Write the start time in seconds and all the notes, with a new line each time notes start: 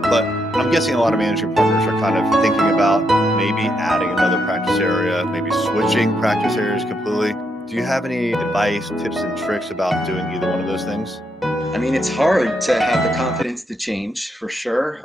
0.04 G#2 E5 E6
0.54 B3 E4 B4 B5
1.08 E3 B3 E4
1.57 A2 A4 A5
2.08 C#4 E4
2.32 C#5 C#6
2.59 E3 C#4 E4 E5 E6
3.09 A2 B4 B5
3.63 B3 D#4
3.90 D#5 D#6
4.18 F#3 B3 D#4 F#5 F#6
4.67 G#2 B4 B5
5.22 B3 E4
5.50 C#5 C#6
5.65 B4 B5
5.81 A2 F#3 C#4 E4 A4 A5
6.28 G#4 G#5
6.44 B2 F#4 F#5
7.11 B3 D#4
7.76 F#3 B3 D#4
8.33 E2 B4
8.90 G#3 B3 E4
9.16 D#5
9.42 E5
9.91 E2 F#5
10.42 F#3 A3 C#4 C#5
11.42 D#2 B4
11.95 F#3 A3 F#4
12.21 C#5
12.46 D#5
12.69 E5
12.80 F#5
12.93 E2 E5
13.39 B4